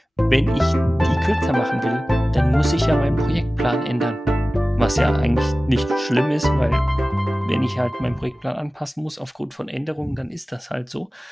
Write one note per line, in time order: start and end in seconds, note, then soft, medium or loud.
0.19 0.52 A1 medium
0.19 0.58 E4 medium
0.19 0.57 C5 medium
0.47 0.63 C4 medium
0.47 0.63 E4 medium
0.47 0.64 A4 medium
0.60 1.47 E2 medium
0.60 0.98 G4 medium
0.60 1.02 E5 loud
0.74 0.90 C4 medium
0.74 0.91 E4 medium
0.74 0.91 G4 medium
1.00 1.25 C4 medium
1.00 1.25 E4 medium
1.00 1.26 A4 medium
1.00 1.08 C5 medium
1.00 1.08 A5 loud
1.10 1.16 A5 medium
1.17 1.24 A5 medium
1.25 1.30 A5 medium
1.31 1.37 A5 medium
1.38 1.50 C4 medium
1.38 1.46 A5 medium
1.42 1.50 E4 medium
1.42 1.50 A4 medium
1.54 1.72 C4 medium
1.54 1.72 E4 medium
1.54 1.72 A4 medium
1.54 1.62 B4 medium
1.54 1.62 G5 loud
1.63 1.68 G5 medium
1.70 1.77 G5 medium
1.79 1.99 C4 medium
1.79 1.84 G5 medium
1.83 1.99 E4 medium
1.83 2.00 A4 medium
1.83 1.92 G5 medium
1.93 2.01 G5 medium
2.09 2.31 A1 medium
2.09 2.37 C4 medium
2.09 2.38 E4 medium
2.09 2.38 A4 medium
2.09 2.35 C5 medium
2.09 2.35 A5 medium
2.36 2.69 D2 loud
2.36 2.50 D5 medium
2.36 2.50 G5 medium
2.53 2.78 A4 medium
2.53 2.80 F5 medium
2.64 2.81 D4 medium
2.64 2.81 F4 medium
2.64 2.81 A4 medium
2.77 3.64 A1 medium
2.77 2.92 G4 medium
2.82 2.92 E5 medium
2.92 3.08 D4 medium
2.92 3.08 F4 medium
2.92 4.24 F4 medium
2.92 3.08 A4 medium
2.92 4.24 D5 medium
3.17 3.42 D4 medium
3.17 3.43 F4 medium
3.17 3.43 A4 medium
3.59 3.67 D4 medium
3.59 3.67 F4 medium
3.59 3.68 A4 medium
3.72 3.89 D4 medium
3.72 3.90 F4 medium
3.72 3.90 A4 medium
4.00 4.17 D4 medium
4.00 4.17 F4 medium
4.00 4.17 A4 medium
4.00 4.26 D5 medium
4.27 4.48 G#1 medium
4.27 4.54 D4 loud
4.27 4.54 F4 medium
4.27 4.55 A4 loud
4.27 4.52 E5 medium
4.54 4.87 G1 loud
4.54 4.93 F4 medium
4.54 4.98 D5 medium
4.81 4.98 D4 medium
4.81 4.98 G4 medium
4.81 4.99 B4 medium
4.96 5.83 D2 medium
4.96 5.34 A4 medium
4.96 5.38 F5 medium
5.07 5.25 D4 medium
5.07 5.25 G4 medium
5.07 5.25 B4 medium
5.36 5.61 D4 medium
5.36 5.61 G4 medium
5.36 5.61 B4 medium
5.36 5.87 C5 medium
5.36 5.93 A5 medium
5.76 5.84 D4 medium
5.76 5.85 G4 medium
5.76 5.85 B4 medium
5.90 6.07 D4 medium
5.90 6.07 G4 medium
5.90 6.07 B4 medium
5.90 6.16 B4 medium
5.90 6.19 G5 medium
6.16 6.33 D4 medium
6.16 6.34 G4 medium
6.16 6.34 B4 medium
6.16 6.43 D5 medium
6.16 6.45 A5 medium
6.43 6.66 D2 medium
6.43 6.71 D4 medium
6.43 6.71 G4 medium
6.43 6.72 A4 medium
6.43 6.70 D5 medium
6.43 6.72 B5 medium
6.71 7.04 C2 medium
6.71 6.80 E5 medium
6.71 6.78 C6 medium
6.80 6.87 C6 medium
6.88 6.94 C6 medium
6.97 7.15 E4 medium
6.97 7.15 G4 medium
6.97 7.16 C5 medium
6.97 7.01 C6 medium
7.03 7.09 C6 medium
7.10 7.88 G2 medium
7.10 7.16 C6 medium
7.17 7.24 C6 medium
7.26 7.43 E4 medium
7.26 7.43 G4 medium
7.26 7.43 C5 medium
7.26 7.32 C6 medium
7.33 7.40 C6 medium
7.41 7.47 C6 medium
7.49 7.77 E4 medium
7.49 7.54 C6 medium
7.53 7.77 G4 medium
7.53 7.78 C5 medium
7.53 7.62 C6 medium
7.64 7.70 C6 medium
7.71 7.77 C6 medium
7.79 7.83 C6 medium
7.84 7.92 C6 medium
7.93 8.02 E4 medium
7.93 8.02 G4 medium
7.93 8.02 C5 medium
7.93 7.99 C6 medium
8.00 8.06 C6 medium
8.06 8.31 G1 medium
8.06 8.24 E4 medium
8.06 8.24 G4 medium
8.06 8.24 C5 medium
8.06 8.14 C6 medium
8.16 8.23 C6 medium
8.24 8.30 C6 medium
8.32 8.59 A1 medium
8.32 8.51 E4 medium
8.32 8.51 G4 medium
8.32 8.51 A4 medium
8.32 8.37 C6 medium
8.38 8.45 C6 medium
8.61 8.85 B1 medium
8.61 8.88 E4 medium
8.61 8.88 G4 medium
8.61 8.88 D5 loud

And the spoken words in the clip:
Wenn ich die kürzer machen will, dann muss ich ja meinen Projektplan ändern. Was ja eigentlich nicht schlimm ist, weil wenn ich halt meinen Projektplan anpassen muss aufgrund von Änderungen, dann ist das halt so.